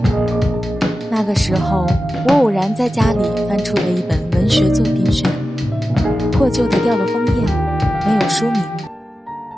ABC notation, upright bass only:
X:1
M:4/4
L:1/16
Q:"Swing 16ths" 1/4=81
K:Eb
V:1 name="Upright bass" clef=bass
B,,,4 z3 A,,, E,,2 F,,2 z4 | B,,,4 z3 A,,, C,,2 B,,,2 z2 =A,,,2 | B,,,4 z3 A,,, E,,2 F,,2 z4 |]